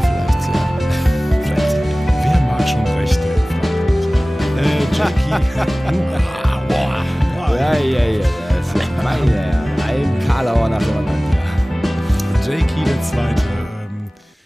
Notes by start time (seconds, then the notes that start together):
Already playing: C3 F3 A3 C4 F4 A4
0.03 F1 F4 C5 F5, kick, hi-hat pedal, open hi-hat
0.17 C4 F4 A4
0.28 F1 A3 C4 D4 F4 A4 B4 A5, kick, clap, hi-hat pedal, open hi-hat
0.54 F1 F4 C5, snare, clap, hi-hat pedal, open hi-hat
0.77 F1 A3 C4 A4 C5, hi-hat pedal, open hi-hat
0.82 F4 A4
1.04 D2 D3 F#3 A3 D4 F#4 A4 C5, kick, hi-hat pedal, open hi-hat
1.30 E5, kick, hi-hat pedal, open hi-hat
1.43 D2 B3 D4 F#4 G4 A4
1.56 D2 A3 F#4 D5, snare, clap, hi-hat pedal, open hi-hat
1.82 D2 A3 D4 F#4 A4 F#5, hi-hat pedal, open hi-hat
2.08 D2 D4 B4, kick, hi-hat pedal, open hi-hat
2.20 D4 F#4 A4
2.32 C2 A3 C4 D4 F#4 A4, kick, clap, hi-hat pedal, open hi-hat
2.60 D2 D4 B4, snare, clap, hi-hat pedal, open hi-hat
2.85 D2 A3 C4 D4 F#4 A4 B4, hi-hat pedal, open hi-hat
3.10 E2 E3 G3 B3 E4 G4 B4, kick, hi-hat pedal, open hi-hat
3.35 A4, kick, hi-hat pedal, open hi-hat
3.49 E2 C4 E4 G4 A4 B4
3.62 E2 B3 G4 A4, snare, clap, hi-hat pedal, open hi-hat
3.88 E2 G3 E4 G4 B4, kick, hi-hat pedal, open hi-hat
4.13 E2 E4 B4, kick, snare
4.26 E4 G4 B4
4.39 D2 G3 D4 E4 G4 B4, snare, clap
4.64 E2 E4 A4, snare, clap
4.79 snare
4.90 E2 G3 B3 E4 G4 B4, snare
5.04 snare
5.15 C2 G3 C4 E4 G4 C5, kick, closed hi-hat
5.42 kick, closed hi-hat
5.54 C2 G3 C4 E4 A4 C5
5.67 C2 C4 G4, snare, closed hi-hat
5.80 G3 C4 E4 C5
5.93 E2, closed hi-hat
6.18 C3 E3 G3 C4 E4 B4 C5, kick, closed hi-hat
6.44 C2 G3 C4 E4 A4 C5, kick, closed hi-hat
6.70 C2 E4 B4, snare, closed hi-hat
6.83 G3 C4 E4 C5
6.96 F1 F3 A3 C4 F4 A4, open hi-hat
7.21 C4 A4, kick, closed hi-hat
7.47 kick, closed hi-hat
7.60 F1 C4 D4 F4 A4 B4
7.73 F1 C4 A4, snare, closed hi-hat
7.86 C4 F4 A4
7.99 F1, kick, closed hi-hat
8.24 F3 A3 C4 F4 A4 C5, kick, closed hi-hat
8.50 F1 A3 C4 D4 F4 A4 B4, kick, closed hi-hat
8.75 E1 F4 C5, snare, closed hi-hat
8.88 C4 F4 A4
9.01 C2 C4 A4, open hi-hat
9.26 D2 D3 F#3 A3 D4 F#4 A4, kick, closed hi-hat
9.52 kick, closed hi-hat
9.65 D2 B3 D4 F#4 G4 A4
9.78 D2 A3 F#4, snare, clap, closed hi-hat
9.90 D4 F#4 A4
10.04 F#2, closed hi-hat
10.28 D3 A3 D4 F#4 A4 B4, kick, closed hi-hat
10.54 D2 A3 C4 D4 F#4 A4, kick, closed hi-hat
10.80 D2 D4 B4, snare, clap, closed hi-hat
10.93 D4 F#4 A4
11.07 D2 C4 A4, open hi-hat
11.31 E2 E3 G3 B3 E4 G4 B4, kick, closed hi-hat
11.58 kick, closed hi-hat
11.70 E2 C4 E4 G4 A4 B4
11.83 E2 B3 G4, snare, clap, closed hi-hat
11.96 E4 G4 B4
12.09 G2, kick, closed hi-hat
12.34 E3 G3 E4 G4 B4, kick, closed hi-hat
12.60 E2 G3 C4 E4 G4 A4 B4, kick, closed hi-hat
12.86 E2 E4 B4, snare, clap, closed hi-hat
12.99 E4 G4 B4
13.12 D2 B3 G4, closed hi-hat
13.37 E1 E3 G3 B3 E4 G4 B4, kick, snare, clap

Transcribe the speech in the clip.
vielleicht, ja. vielleicht. Wer mag schon Rechte in Frankreich? Äh, Jakey. ja, ja, ja, ja. Ist meine Herren. Ein Karlauer nach dem anderen hier. Jakey der Zweite ähm,